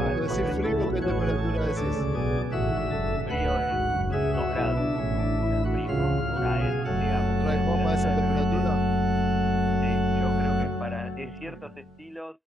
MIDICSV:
0, 0, Header, 1, 2, 480
1, 0, Start_track
1, 0, Key_signature, 3, "minor"
1, 0, Tempo, 744417
1, 1135, Time_signature, 3, 2, 24, 8
1, 1623, Tempo, 783290
1, 2103, Tempo, 834492
1, 3063, Tempo, 902256
1, 3543, Tempo, 970874
1, 4023, Tempo, 1006711
1, 6580, End_track
2, 0, Start_track
2, 0, Title_t, "Pipe organ"
2, 0, Program_c, 0, 19
2, 0, Note_on_c, 0, 35, 76
2, 0, Note_on_c, 0, 47, 77
2, 0, Note_on_c, 0, 68, 67
2, 0, Note_on_c, 0, 73, 62
2, 89, Note_off_c, 0, 35, 0
2, 90, Note_off_c, 0, 47, 0
2, 91, Note_off_c, 0, 68, 0
2, 114, Note_off_c, 0, 73, 0
2, 176, Note_on_c, 0, 33, 67
2, 177, Note_on_c, 0, 45, 66
2, 177, Note_on_c, 0, 66, 66
2, 181, Note_on_c, 0, 71, 59
2, 280, Note_off_c, 0, 33, 0
2, 281, Note_off_c, 0, 45, 0
2, 296, Note_on_c, 0, 50, 74
2, 297, Note_on_c, 0, 38, 77
2, 325, Note_off_c, 0, 66, 0
2, 328, Note_off_c, 0, 71, 0
2, 400, Note_off_c, 0, 50, 0
2, 401, Note_off_c, 0, 38, 0
2, 414, Note_on_c, 0, 64, 62
2, 415, Note_on_c, 0, 69, 57
2, 416, Note_on_c, 0, 37, 68
2, 416, Note_on_c, 0, 49, 76
2, 519, Note_off_c, 0, 49, 0
2, 520, Note_off_c, 0, 37, 0
2, 538, Note_on_c, 0, 35, 71
2, 541, Note_on_c, 0, 47, 75
2, 563, Note_off_c, 0, 64, 0
2, 564, Note_off_c, 0, 69, 0
2, 640, Note_off_c, 0, 35, 0
2, 642, Note_off_c, 0, 47, 0
2, 655, Note_on_c, 0, 73, 69
2, 656, Note_on_c, 0, 45, 85
2, 657, Note_on_c, 0, 33, 83
2, 657, Note_on_c, 0, 66, 70
2, 760, Note_off_c, 0, 66, 0
2, 772, Note_on_c, 0, 68, 63
2, 876, Note_off_c, 0, 68, 0
2, 891, Note_on_c, 0, 69, 63
2, 996, Note_off_c, 0, 69, 0
2, 1017, Note_on_c, 0, 71, 58
2, 1067, Note_off_c, 0, 73, 0
2, 1068, Note_off_c, 0, 33, 0
2, 1068, Note_off_c, 0, 45, 0
2, 1120, Note_off_c, 0, 71, 0
2, 1138, Note_on_c, 0, 38, 75
2, 1138, Note_on_c, 0, 69, 74
2, 1139, Note_on_c, 0, 74, 68
2, 1140, Note_on_c, 0, 50, 76
2, 1241, Note_off_c, 0, 38, 0
2, 1242, Note_off_c, 0, 50, 0
2, 1257, Note_on_c, 0, 37, 74
2, 1260, Note_on_c, 0, 49, 72
2, 1288, Note_off_c, 0, 69, 0
2, 1361, Note_off_c, 0, 37, 0
2, 1363, Note_off_c, 0, 49, 0
2, 1383, Note_on_c, 0, 47, 82
2, 1384, Note_on_c, 0, 68, 76
2, 1386, Note_on_c, 0, 35, 80
2, 1533, Note_off_c, 0, 47, 0
2, 1534, Note_off_c, 0, 68, 0
2, 1535, Note_off_c, 0, 35, 0
2, 1556, Note_off_c, 0, 74, 0
2, 1626, Note_on_c, 0, 76, 70
2, 1627, Note_on_c, 0, 33, 80
2, 1627, Note_on_c, 0, 45, 76
2, 1627, Note_on_c, 0, 66, 62
2, 1727, Note_off_c, 0, 33, 0
2, 1727, Note_off_c, 0, 45, 0
2, 1737, Note_on_c, 0, 32, 78
2, 1739, Note_on_c, 0, 44, 79
2, 1773, Note_off_c, 0, 66, 0
2, 1841, Note_off_c, 0, 32, 0
2, 1842, Note_off_c, 0, 44, 0
2, 1861, Note_on_c, 0, 30, 76
2, 1861, Note_on_c, 0, 42, 75
2, 1862, Note_on_c, 0, 69, 68
2, 2011, Note_off_c, 0, 30, 0
2, 2011, Note_off_c, 0, 42, 0
2, 2012, Note_off_c, 0, 69, 0
2, 2037, Note_off_c, 0, 76, 0
2, 2101, Note_on_c, 0, 38, 82
2, 2102, Note_on_c, 0, 78, 80
2, 2103, Note_on_c, 0, 26, 76
2, 2103, Note_on_c, 0, 71, 80
2, 2247, Note_off_c, 0, 26, 0
2, 2247, Note_off_c, 0, 38, 0
2, 2247, Note_off_c, 0, 71, 0
2, 2333, Note_on_c, 0, 66, 63
2, 2335, Note_on_c, 0, 32, 68
2, 2335, Note_on_c, 0, 44, 69
2, 2437, Note_off_c, 0, 32, 0
2, 2437, Note_off_c, 0, 44, 0
2, 2456, Note_on_c, 0, 30, 70
2, 2456, Note_on_c, 0, 42, 73
2, 2482, Note_off_c, 0, 66, 0
2, 2508, Note_off_c, 0, 78, 0
2, 2558, Note_off_c, 0, 30, 0
2, 2558, Note_off_c, 0, 42, 0
2, 2574, Note_on_c, 0, 37, 77
2, 2574, Note_on_c, 0, 49, 76
2, 2576, Note_on_c, 0, 68, 76
2, 2578, Note_on_c, 0, 76, 76
2, 2679, Note_off_c, 0, 68, 0
2, 2699, Note_on_c, 0, 66, 70
2, 2724, Note_off_c, 0, 37, 0
2, 2724, Note_off_c, 0, 49, 0
2, 2802, Note_off_c, 0, 66, 0
2, 2824, Note_on_c, 0, 47, 80
2, 2826, Note_on_c, 0, 35, 71
2, 2827, Note_on_c, 0, 64, 75
2, 2928, Note_off_c, 0, 64, 0
2, 2947, Note_on_c, 0, 62, 72
2, 2975, Note_off_c, 0, 47, 0
2, 2977, Note_off_c, 0, 35, 0
2, 3050, Note_off_c, 0, 62, 0
2, 3068, Note_on_c, 0, 61, 70
2, 3070, Note_on_c, 0, 45, 70
2, 3071, Note_on_c, 0, 33, 69
2, 3167, Note_off_c, 0, 61, 0
2, 3180, Note_on_c, 0, 62, 70
2, 3282, Note_off_c, 0, 62, 0
2, 3305, Note_on_c, 0, 64, 66
2, 3406, Note_off_c, 0, 64, 0
2, 3415, Note_off_c, 0, 76, 0
2, 3424, Note_on_c, 0, 66, 72
2, 3480, Note_off_c, 0, 33, 0
2, 3480, Note_off_c, 0, 45, 0
2, 3528, Note_off_c, 0, 66, 0
2, 3550, Note_on_c, 0, 37, 74
2, 3550, Note_on_c, 0, 49, 73
2, 3550, Note_on_c, 0, 65, 75
2, 3550, Note_on_c, 0, 77, 80
2, 3694, Note_off_c, 0, 37, 0
2, 3694, Note_off_c, 0, 49, 0
2, 3694, Note_off_c, 0, 65, 0
2, 3785, Note_on_c, 0, 35, 61
2, 3786, Note_on_c, 0, 47, 65
2, 3786, Note_on_c, 0, 66, 59
2, 3887, Note_off_c, 0, 66, 0
2, 3905, Note_on_c, 0, 68, 67
2, 3935, Note_off_c, 0, 35, 0
2, 3935, Note_off_c, 0, 47, 0
2, 3960, Note_off_c, 0, 77, 0
2, 4009, Note_off_c, 0, 68, 0
2, 4027, Note_on_c, 0, 42, 64
2, 4027, Note_on_c, 0, 69, 61
2, 4027, Note_on_c, 0, 78, 57
2, 4028, Note_on_c, 0, 30, 59
2, 4040, Note_on_c, 0, 54, 57
2, 4041, Note_on_c, 0, 57, 54
2, 5821, Note_off_c, 0, 42, 0
2, 5821, Note_off_c, 0, 78, 0
2, 5822, Note_off_c, 0, 30, 0
2, 5822, Note_off_c, 0, 69, 0
2, 5828, Note_off_c, 0, 54, 0
2, 5828, Note_off_c, 0, 57, 0
2, 6580, End_track
0, 0, End_of_file